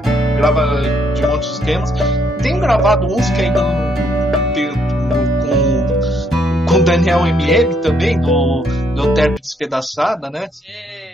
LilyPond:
<<
  \new Staff \with { instrumentName = "Felt piano" } { \time 4/4 \key b \minor \tempo 4 = 77 r8 d''4 d''4 d''4 cis''8 | r8 d''4 d''4 d''8 cis''8 b'8 | r8 b'4 b'4 b'4 a'8 | }
  \new Staff \with { instrumentName = "Steel-string acoustic guitar" } { \time 4/4 \key b \minor << { <fis a d' a'>8 a'8 d'8 a'4 d'4. | <g b d' fis'>8 fis'8 d'8 fis'4 d'4. | b'8 g'8 g'8 g'4 r4. | } \\ { b,4 fis4 fis,4 fis4 | b,4 g4 b,4 g4 | e4 e'4 b,4 fis8 g8 | } >> }
  \new Staff \with { instrumentName = "Fingered electric bass" } { \clef bass \time 4/4 \key b \minor b,,2 b,,4 b,,4 | b,,2 b,,4 b,,4 | e,2 e,4 b,,4 | }
>>